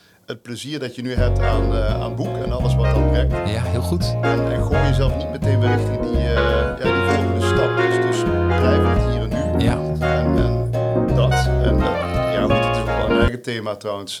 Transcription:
1.16 upright bass F#1, steel-string acoustic guitar F#2 F3 A#3 C#4
1.40 trumpet section F#4 A#4 C#5 F5
1.51 steel-string acoustic guitar F#2 F3 A#3 C#4, grand piano C#4 F4 G#4 A#4
1.88 upright bass A#1, steel-string acoustic guitar F#2 F3 A#3 C#4
2.24 steel-string acoustic guitar F#2 F3 A#3 C#4
2.47 upright bass A#1
2.59 upright bass C2, steel-string acoustic guitar C3 G3 A#3 D#4
2.83 trumpet section G4 A#4 C5 D#5
2.94 steel-string acoustic guitar C3 G3 A#3 D#4, grand piano D4 D#4 G4 A#4
3.30 steel-string acoustic guitar F2 D#3 A3 C4, upright bass F2, trumpet section F4 A4 C5 D#5
3.64 steel-string acoustic guitar F2 D#3 A3 C4
4.00 upright bass A#1, steel-string acoustic guitar A#2 F3 G#3 C#4
4.23 grand piano C#4 F4 G#4 A#4, trumpet section G#4 A#4 C#5 F5
4.36 steel-string acoustic guitar A#2 F3 G#3 C#4
4.58 upright bass G#1
4.72 upright bass F1, steel-string acoustic guitar A#2 F3 G#3 C#4, trumpet section G#4 A#4 C#5 F5
5.06 upright bass D#2, steel-string acoustic guitar A#2 F3 G#3 C#4
5.42 upright bass G#1, steel-string acoustic guitar G#2 F#3 B3 D#4
5.62 grand piano B3 D#4 F#4 A#4, trumpet section G#4 B4 F#5
5.66 trumpet section D#5
5.78 steel-string acoustic guitar G#2 F#3 B3 D#4
5.99 grand piano B3 D#4 F4 A#4, muted upright bass stroke
6.13 upright bass C#2, steel-string acoustic guitar C#3 G#3 B3 F4
6.36 saxophone section G#3 C#4 F4 B4, trumpet section G#4 B4 C#5 D#5
6.49 steel-string acoustic guitar C#3 G#3 B3 F4
6.71 muted upright bass stroke
6.84 upright bass F#2, steel-string acoustic guitar F#2 F3 A#3 C#4, saxophone section F#3 C#4 F4 A#4
7.07 grand piano A#3 C#4 F4 G#4, trumpet section F#4 A#4 C#5 F5
7.20 steel-string acoustic guitar F#2 F3 A#3 C#4
7.42 saxophone section F#3 C#4 F4 G#4
7.55 steel-string acoustic guitar F#2 F3 A#3 C#4, upright bass A#2
7.77 saxophone section C#3 A#3 F4 F#4, trumpet section F#4 A#4 C#5 F5
7.91 steel-string acoustic guitar F#2 F3 A#3 C#4
8.12 saxophone section G#3 B3 D#4 F4
8.25 upright bass F2, steel-string acoustic guitar F3 B3 D#4 G#4
8.48 saxophone section F3 B3 D#4 G#4, trumpet section G#4 B4 D#5 F5
8.60 steel-string acoustic guitar F3 B3 D#4 G#4, grand piano G#3 B3 D#4 F4
8.84 trumpet section G#4 A#4 D5 F5
8.94 upright bass A#1, steel-string acoustic guitar A#2 G#3 D4 F4
9.31 upright bass E2, steel-string acoustic guitar A#2 G#3 D4 F4
9.53 grand piano F#3 A#3 C#4 F#4
9.67 upright bass D#2, steel-string acoustic guitar D#3 F#3 C#4 F4
10.01 steel-string acoustic guitar D#3 F#3 C#4 F4, trumpet section F#4 C#5 D#5 F5
10.25 grand piano F#3 A#3 C#4 F4
10.36 upright bass A#1, steel-string acoustic guitar D#3 F#3 C#4 F4
10.73 steel-string acoustic guitar D#3 F#3 C#4 F4
10.95 grand piano F#3 A#3 C4 D#4
11.08 upright bass C2, steel-string acoustic guitar C3 F#3 A#3 D#4
11.31 trumpet section A#4 C5 D#5 F#5
11.44 steel-string acoustic guitar C3 F#3 A#3 D#4
11.65 grand piano G3 A3 C4 D#4
11.78 steel-string acoustic guitar F2 D#3 A3 C4, upright bass F2, trumpet section A4 C5 D#5 F5
11.95 saxophone section D5
12.01 saxophone section C4 F4 A4 D#5
12.14 upright bass B1, steel-string acoustic guitar F2 D#3 A3 C4
12.37 grand piano G#3 A#3 C#4 F4
12.50 upright bass A#1, steel-string acoustic guitar A#2 F3 G#3 C#4, saxophone section A#3 F4 G#4 C#5
12.85 steel-string acoustic guitar A#2 F3 G#3 C#4, trumpet section G#4 A#4 C#5 F5
13.07 grand piano G#3 A#3 C#4 F4, saxophone section G#3 C#4 F4 A#4, muted upright bass stroke
13.20 upright bass F1, steel-string acoustic guitar A#2 F3 G#3 C#4

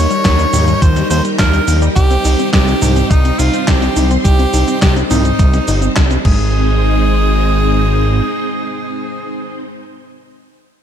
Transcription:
Already playing: string machine G3 D#4 G4 A#4, tenor saxophone C#5
0.11 synth arpeggio sound G3, closed hi-hat, cabasa
0.25 analog synth bass D#2, synth arpeggio sound F3, kick, snare, clap, closed hi-hat, cabasa
0.39 synth arpeggio sound G3, closed hi-hat, cabasa
0.53 analog synth bass D#2, synth arpeggio sound A#3, mid tom, open hi-hat, cabasa
0.68 synth arpeggio sound G3, closed hi-hat, cabasa
0.82 analog synth bass D#2, synth arpeggio sound F3, tenor saxophone C5, kick, closed hi-hat, cabasa
0.96 synth arpeggio sound G3, snare, closed hi-hat, cabasa
1.10 analog synth bass D#2, synth arpeggio sound A#3, tenor saxophone C5, open hi-hat, cabasa
1.25 synth arpeggio sound G3, closed hi-hat, cabasa
1.39 analog synth bass D#2, synth arpeggio sound F3, tenor saxophone A#4, kick, snare, clap, closed hi-hat, cabasa
1.53 synth arpeggio sound G3, closed hi-hat, cabasa
1.68 analog synth bass D#2, synth arpeggio sound A#3, open hi-hat, cabasa
1.82 synth arpeggio sound G3, closed hi-hat, cabasa
1.96 analog synth bass C2, synth arpeggio sound G3, string machine C4 C5, tenor saxophone G4, kick, closed hi-hat, cabasa
2.11 synth arpeggio sound C4, closed hi-hat, cabasa
2.25 analog synth bass C2, synth arpeggio sound D#4, open hi-hat, cabasa
2.39 synth arpeggio sound C4, closed hi-hat, cabasa
2.53 analog synth bass C2, synth arpeggio sound G3, tenor saxophone G4, kick, snare, clap, closed hi-hat, cabasa
2.68 synth arpeggio sound C4, closed hi-hat, cabasa
2.82 analog synth bass C2, synth arpeggio sound D#4, mid tom, open hi-hat, cabasa
2.96 synth arpeggio sound C4, closed hi-hat, cabasa
3.10 analog synth bass C2, synth arpeggio sound G3, tenor saxophone D#4, kick, closed hi-hat, cabasa
3.25 synth arpeggio sound C4, closed hi-hat, cabasa
3.39 analog synth bass C2, synth arpeggio sound D#4, tenor saxophone F4, open hi-hat, cabasa
3.54 synth arpeggio sound C4, closed hi-hat, cabasa
3.68 analog synth bass C2, synth arpeggio sound G3, tenor saxophone G4, kick, snare, clap, closed hi-hat, cabasa
3.82 synth arpeggio sound C4, closed hi-hat, cabasa
3.96 analog synth bass C2, synth arpeggio sound D#4, open hi-hat, cabasa
4.11 synth arpeggio sound C4, closed hi-hat, cabasa
4.25 analog synth bass C2, synth arpeggio sound G3, tenor saxophone G4, kick, closed hi-hat, cabasa
4.39 synth arpeggio sound C4, closed hi-hat, cabasa
4.54 analog synth bass C2, synth arpeggio sound D#4, open hi-hat, cabasa
4.68 synth arpeggio sound C4, closed hi-hat, cabasa
4.82 analog synth bass C2, synth arpeggio sound G3, tenor saxophone G4, kick, snare, clap, closed hi-hat, cabasa
4.96 synth arpeggio sound C4, closed hi-hat, cabasa
5.11 analog synth bass C2, tenor saxophone D#4, synth arpeggio sound D#4, mid tom, open hi-hat, cabasa
5.25 synth arpeggio sound C4, closed hi-hat, cabasa
5.39 analog synth bass C2, synth arpeggio sound G3, kick, closed hi-hat, cabasa
5.54 synth arpeggio sound C4, snare, closed hi-hat, cabasa
5.68 analog synth bass G1, synth arpeggio sound D#4, open hi-hat, cabasa
5.82 synth arpeggio sound C4, closed hi-hat, cabasa
5.96 analog synth bass C2, synth arpeggio sound G3, kick, snare, clap, closed hi-hat, cabasa
6.11 synth arpeggio sound C4, closed hi-hat, cabasa
6.25 analog synth bass G#1, synth arpeggio sound G#3, string machine G#3 C4 D#4 C5, tenor saxophone G#4, kick, crash

